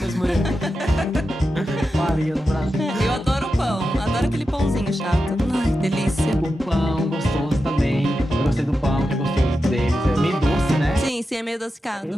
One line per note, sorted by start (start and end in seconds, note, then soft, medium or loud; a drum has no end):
0.00 0.17 A#2 medium
0.07 0.32 F3 medium
0.07 muted clean electric guitar stroke soft
0.07 closed hi-hat medium
0.07 claves medium
0.07 shekere soft
0.23 muted fingered electric bass stroke soft
0.23 kick medium
0.23 snare medium
0.34 0.56 G#1 medium
0.34 0.56 F3 medium
0.34 0.59 G3 medium
0.34 0.56 A#3 medium
0.34 0.56 D#4 medium
0.34 0.57 G#4 medium
0.34 snare soft
0.34 closed hi-hat medium
0.34 high conga medium
0.34 shekere medium
0.49 snare medium
0.49 high conga medium
0.49 claves medium
0.61 0.85 G3 medium
0.61 muted clean electric guitar stroke soft
0.61 snare soft
0.61 closed hi-hat medium
0.61 low conga medium
0.61 shekere soft
0.75 0.86 C#4 soft
0.75 0.86 F4 soft
0.75 muted clean electric guitar stroke soft
0.87 1.00 D#2 medium
0.87 1.10 F3 medium
0.87 1.02 G3 medium
0.87 1.09 A#3 medium
0.87 1.01 C#4 medium
0.87 1.10 D#4 medium
0.87 1.01 F4 medium
0.87 1.10 G4 medium
0.87 1.01 A#4 medium
0.87 kick medium
0.87 closed hi-hat medium
0.87 high conga soft
0.87 low conga medium
0.87 claves medium
0.87 shekere medium
1.02 1.14 G3 medium
1.02 muted clean electric guitar stroke soft
1.14 1.26 G2 medium
1.14 1.39 D#3 medium
1.14 muted clean electric guitar stroke soft
1.14 kick medium
1.14 snare medium
1.14 closed hi-hat medium
1.14 high conga medium
1.14 shekere soft
1.29 1.40 C#4 soft
1.29 1.40 F4 soft
1.29 1.40 A#4 medium
1.29 snare medium
1.29 closed hi-hat soft
1.40 1.62 D#3 medium
1.40 1.62 F3 medium
1.40 1.63 A#3 medium
1.40 1.63 D#4 medium
1.40 1.63 G4 medium
1.40 muted clean electric guitar stroke soft
1.40 kick medium
1.40 closed hi-hat medium
1.40 high conga soft
1.40 claves medium
1.40 shekere medium
1.55 muted clean electric guitar stroke soft
1.55 snare soft
1.55 high conga medium
1.67 1.81 C#3 medium
1.67 1.82 G3 medium
1.67 1.82 C#4 medium
1.67 muted clean electric guitar stroke medium
1.67 closed hi-hat soft
1.67 low conga medium
1.67 shekere soft
1.82 muted clean electric guitar stroke soft
1.82 kick medium
1.82 snare medium
1.82 closed hi-hat soft
1.82 claves medium
1.93 2.05 D#3 medium
1.93 2.15 F3 medium
1.93 2.09 G3 medium
1.93 2.15 A#3 medium
1.93 2.08 C#4 medium
1.93 2.15 D#4 medium
1.93 2.08 F4 medium
1.93 2.16 G4 loud
1.93 2.08 A#4 medium
1.93 closed hi-hat medium
1.93 shekere medium
2.08 2.29 D#3 medium
2.08 muted clean electric guitar stroke soft
2.08 kick medium
2.08 high conga medium
2.21 2.45 F3 medium
2.21 muted clean electric guitar stroke soft
2.21 closed hi-hat soft
2.21 claves medium
2.21 shekere soft
2.35 muted fingered electric bass stroke soft
2.35 snare medium
2.35 closed hi-hat soft
2.46 2.68 C2 medium
2.46 2.68 F3 medium
2.46 2.68 A#3 medium
2.46 2.69 D#4 medium
2.46 2.69 G4 medium
2.46 closed hi-hat medium
2.46 high conga medium
2.46 shekere medium
2.62 high conga medium
2.62 claves medium
2.74 2.98 G3 medium
2.74 muted clean electric guitar stroke soft
2.74 closed hi-hat medium
2.74 low conga medium
2.74 shekere soft
2.88 3.00 F4 medium
2.88 3.01 A#4 medium
2.88 closed hi-hat soft
3.00 3.12 A#1 medium
3.00 3.21 F3 medium
3.00 3.15 G#3 medium
3.00 3.21 A#3 medium
3.00 3.15 C#4 medium
3.00 3.22 D#4 medium
3.00 3.15 F4 medium
3.00 3.22 G#4 medium
3.00 3.14 C5 medium
3.00 kick loud
3.00 snare soft
3.00 closed hi-hat medium
3.00 high conga soft
3.00 low conga medium
3.00 claves medium
3.00 shekere medium
3.15 3.26 F3 medium
3.15 muted clean electric guitar stroke soft
3.27 3.38 C#2 medium
3.27 3.51 D#3 medium
3.27 muted clean electric guitar stroke soft
3.27 kick medium
3.27 snare medium
3.27 closed hi-hat medium
3.27 high conga medium
3.27 shekere soft
3.41 3.53 C#4 soft
3.41 3.54 F4 medium
3.41 3.53 C5 medium
3.41 snare medium
3.41 closed hi-hat soft
3.52 3.74 A#2 medium
3.52 3.74 F3 medium
3.52 3.74 A#3 medium
3.52 3.75 D#4 medium
3.52 3.75 F4 medium
3.52 muted clean electric guitar stroke soft
3.52 kick medium
3.52 closed hi-hat medium
3.52 high conga soft
3.52 claves medium
3.52 shekere medium
3.68 muted clean electric guitar stroke soft
3.68 high conga medium
3.80 3.93 C#3 medium
3.80 3.95 G#3 medium
3.80 3.94 C#4 medium
3.80 3.94 F4 medium
3.80 3.94 C5 medium
3.80 open hi-hat medium
3.80 low conga medium
3.80 shekere soft
3.94 4.18 D#3 medium
3.94 muted clean electric guitar stroke soft
3.94 kick medium
3.94 snare medium
3.94 closed hi-hat medium
3.94 claves medium
4.05 4.18 A#2 medium
4.05 4.27 F3 medium
4.05 4.21 G#3 medium
4.05 4.27 A#3 medium
4.05 4.20 C#4 medium
4.05 4.28 D#4 medium
4.05 4.28 F4 medium
4.05 4.20 F4 medium
4.05 4.20 C5 medium
4.05 snare soft
4.05 closed hi-hat medium
4.05 high conga soft
4.05 shekere medium
4.21 4.42 A#2 medium
4.21 muted clean electric guitar stroke soft
4.21 kick medium
4.21 high conga medium
4.33 muted clean electric guitar stroke soft
4.33 snare soft
4.33 closed hi-hat medium
4.33 low conga medium
4.33 claves medium
4.33 shekere soft
4.48 muted fingered electric bass stroke soft
4.48 kick medium
4.48 snare medium
4.59 4.81 G#1 medium
4.59 4.81 F3 medium
4.59 4.83 G3 medium
4.59 4.81 A#3 medium
4.59 4.81 D#4 medium
4.59 4.81 A#4 medium
4.59 snare soft
4.59 closed hi-hat medium
4.59 high conga medium
4.59 shekere medium
4.75 snare medium
4.75 high conga medium
4.75 claves medium
4.86 5.10 G3 medium
4.86 muted clean electric guitar stroke soft
4.86 snare soft
4.86 closed hi-hat soft
4.86 low conga medium
4.86 shekere soft
5.00 5.11 C#4 soft
5.00 5.12 F4 soft
5.00 5.12 C5 medium
5.12 5.24 D#2 medium
5.12 5.34 F3 medium
5.12 5.27 G3 medium
5.12 5.34 A#3 medium
5.12 5.34 D#4 medium
5.12 5.26 F4 medium
5.12 5.34 G4 medium
5.12 5.25 A#4 medium
5.12 muted clean electric guitar stroke medium
5.12 kick medium
5.12 snare soft
5.12 closed hi-hat medium
5.12 high conga soft
5.12 low conga medium
5.12 claves medium
5.12 shekere medium
5.27 5.38 G3 medium
5.27 muted clean electric guitar stroke soft
5.38 5.51 G2 medium
5.38 5.63 D#3 medium
5.38 muted clean electric guitar stroke soft
5.38 kick medium
5.38 snare medium
5.38 closed hi-hat medium
5.38 high conga medium
5.38 shekere soft
5.54 5.65 C#4 soft
5.54 5.65 F4 medium
5.54 5.65 A#4 medium
5.54 snare medium
5.54 closed hi-hat soft
5.64 5.87 D#3 medium
5.64 5.86 F3 medium
5.64 5.87 A#3 medium
5.64 5.87 D#4 medium
5.64 5.87 F4 medium
5.64 muted clean electric guitar stroke soft
5.64 kick medium
5.64 snare soft
5.64 closed hi-hat medium
5.64 high conga soft
5.64 claves medium
5.64 shekere medium
5.80 muted clean electric guitar stroke soft
5.80 high conga medium
5.91 6.05 C#3 medium
5.91 6.06 G3 medium
5.91 6.06 C#4 medium
5.91 6.05 F4 medium
5.91 6.05 A#4 medium
5.91 snare soft
5.91 closed hi-hat soft
5.91 low conga medium
5.91 shekere soft
6.06 6.30 D#3 medium
6.06 muted clean electric guitar stroke soft
6.06 kick medium
6.06 snare medium
6.06 closed hi-hat medium
6.06 claves medium
6.18 6.30 D#3 medium
6.18 6.40 F3 medium
6.18 6.33 G3 medium
6.18 6.40 A#3 medium
6.18 6.32 C#4 medium
6.18 6.40 D#4 medium
6.18 6.32 F4 medium
6.18 6.40 G4 medium
6.18 6.31 A#4 medium
6.18 snare soft
6.18 closed hi-hat medium
6.18 high conga soft
6.18 shekere medium
6.33 6.54 D#3 medium
6.33 muted clean electric guitar stroke soft
6.33 kick medium
6.33 high conga medium
6.44 6.69 F3 medium
6.44 muted clean electric guitar stroke soft
6.44 closed hi-hat soft
6.44 low conga medium
6.44 claves medium
6.44 shekere soft
6.60 muted fingered electric bass stroke soft
6.60 snare medium
6.60 closed hi-hat soft
6.71 6.93 C#2 medium
6.71 6.93 F3 medium
6.71 6.95 G3 medium
6.71 6.93 A#3 medium
6.71 6.93 D#4 medium
6.71 6.93 G4 medium
6.71 snare soft
6.71 closed hi-hat medium
6.71 high conga medium
6.71 shekere medium
6.87 claves medium
6.98 7.22 G3 medium
6.98 muted clean electric guitar stroke soft
6.98 snare soft
6.98 closed hi-hat soft
6.98 low conga medium
6.98 shekere soft
7.12 7.24 C#4 soft
7.12 7.25 A#4 medium
7.12 muted clean electric guitar stroke soft
7.12 closed hi-hat soft
7.24 7.36 A#1 medium
7.24 7.46 F3 medium
7.24 7.39 G#3 medium
7.24 7.46 A#3 medium
7.24 7.39 C#4 medium
7.24 7.46 D#4 medium
7.24 7.39 F4 medium
7.24 7.46 G#4 medium
7.24 7.38 C5 medium
7.24 kick medium
7.24 closed hi-hat medium
7.24 high conga soft
7.24 low conga medium
7.24 claves medium
7.24 shekere medium
7.39 7.50 F3 medium
7.39 muted clean electric guitar stroke soft
7.51 7.63 C#2 medium
7.51 7.75 D#3 medium
7.51 muted clean electric guitar stroke soft
7.51 kick medium
7.51 snare medium
7.51 closed hi-hat soft
7.51 high conga medium
7.51 shekere soft
7.66 7.77 C#4 soft
7.66 7.77 F4 soft
7.66 7.77 C5 medium
7.66 snare medium
7.66 closed hi-hat medium
7.77 7.99 A#2 medium
7.77 7.99 F3 medium
7.77 7.99 A#3 medium
7.77 7.99 D#4 medium
7.77 7.99 G#4 medium
7.77 muted clean electric guitar stroke soft
7.77 kick medium
7.77 closed hi-hat medium
7.77 high conga soft
7.77 claves medium
7.77 shekere medium
7.92 muted clean electric guitar stroke soft
7.92 snare soft
7.92 high conga medium
8.04 8.17 C#3 medium
8.04 8.19 G#3 medium
8.04 8.19 C#4 medium
8.04 8.19 F4 medium
8.04 8.18 C5 medium
8.04 open hi-hat medium
8.04 high conga medium
8.04 low conga medium
8.04 shekere soft
8.19 8.43 D#3 medium
8.19 muted clean electric guitar stroke soft
8.19 kick medium
8.19 snare medium
8.19 closed hi-hat soft
8.19 claves medium
8.29 8.43 A#2 medium
8.29 8.51 F3 medium
8.29 8.45 G#3 medium
8.29 8.52 A#3 medium
8.29 8.45 C#4 medium
8.29 8.52 D#4 medium
8.29 8.52 G#4 medium
8.29 8.44 C5 medium
8.29 muted clean electric guitar stroke medium
8.29 snare soft
8.29 closed hi-hat medium
8.29 high conga soft
8.29 shekere medium
8.45 8.66 A#2 medium
8.45 muted clean electric guitar stroke soft
8.45 kick medium
8.45 snare soft
8.45 high conga medium
8.57 muted clean electric guitar stroke soft
8.57 snare soft
8.57 closed hi-hat soft
8.57 claves medium
8.57 shekere soft
8.72 muted fingered electric bass stroke soft
8.72 kick medium
8.72 snare medium
8.83 9.05 G#1 medium
8.83 9.05 F3 medium
8.83 9.08 G3 medium
8.83 9.05 A#3 medium
8.83 9.05 D#4 medium
8.83 9.05 G#4 medium
8.83 9.33 G#5 medium
8.83 closed hi-hat medium
8.83 high conga medium
8.83 shekere medium
8.98 snare medium
8.98 high conga medium
8.98 claves medium
9.10 9.34 G3 medium
9.10 muted clean electric guitar stroke soft
9.10 snare soft
9.10 closed hi-hat medium
9.10 high conga medium
9.10 shekere soft
9.24 9.36 C#4 soft
9.24 9.36 F4 soft
9.24 9.37 C5 soft
9.24 snare soft
9.24 low conga medium
9.37 9.69 D#2 medium
9.37 9.53 G3 medium
9.37 9.54 C#4 medium
9.37 9.54 F4 medium
9.37 muted clean electric guitar stroke loud
9.37 kick loud
9.37 closed hi-hat medium
9.37 claves medium
9.37 shekere medium
9.51 shekere soft
9.63 9.87 G3 medium
9.63 muted clean electric guitar stroke soft
9.63 snare medium
9.63 closed hi-hat medium
9.63 high conga medium
9.63 shekere medium
9.77 9.87 C#2 medium
9.77 9.89 C#4 soft
9.77 9.89 F4 medium
9.77 9.89 A#4 medium
9.77 snare soft
9.77 closed hi-hat medium
9.77 shekere soft
9.88 10.15 G3 medium
9.88 10.15 D#4 medium
9.88 10.15 G4 medium
9.88 muted clean electric guitar stroke soft
9.88 closed hi-hat medium
9.88 claves medium
9.88 shekere loud
10.03 10.25 G2 medium
10.03 10.28 D#3 medium
10.03 muted clean electric guitar stroke soft
10.03 kick medium
10.03 snare soft
10.03 shekere soft
10.15 10.30 G#3 medium
10.15 10.31 F4 medium
10.15 10.30 G#4 loud
10.15 snare soft
10.15 open hi-hat medium
10.15 high conga medium
10.15 low conga medium
10.15 shekere medium
10.29 10.37 G3 medium
10.29 10.38 D#4 medium
10.29 10.37 G4 loud
10.29 muted clean electric guitar stroke soft
10.29 claves medium
10.29 shekere soft
10.42 10.54 C#2 loud
10.42 10.56 D#3 medium
10.42 10.68 F3 medium
10.42 10.57 G3 medium
10.42 10.56 C#4 medium
10.42 10.68 C#4 medium
10.42 10.56 F4 medium
10.42 10.69 F4 medium
10.42 10.56 A#4 medium
10.42 kick medium
10.42 closed hi-hat medium
10.42 shekere medium
10.56 10.68 C#3 medium
10.56 muted clean electric guitar stroke soft
10.56 kick medium
10.56 shekere soft
10.69 10.93 C3 medium
10.69 10.90 D#3 medium
10.69 10.76 D#3 medium
10.69 10.83 G3 medium
10.69 10.77 C4 medium
10.69 10.84 C#4 medium
10.69 10.78 D#4 medium
10.69 10.83 F4 medium
10.69 10.83 A#4 medium
10.69 snare medium
10.69 closed hi-hat medium
10.69 high conga loud
10.69 claves medium
10.69 shekere medium
10.83 11.09 C#3 medium
10.83 11.09 A#3 medium
10.83 muted clean electric guitar stroke soft
10.83 kick medium
10.83 snare soft
10.83 closed hi-hat medium
10.83 shekere soft
10.87 11.09 C#4 medium
10.96 11.09 G3 medium
10.96 11.09 C#4 medium
10.96 11.09 F4 medium
10.96 11.09 A#4 medium
10.96 closed hi-hat medium
10.96 shekere loud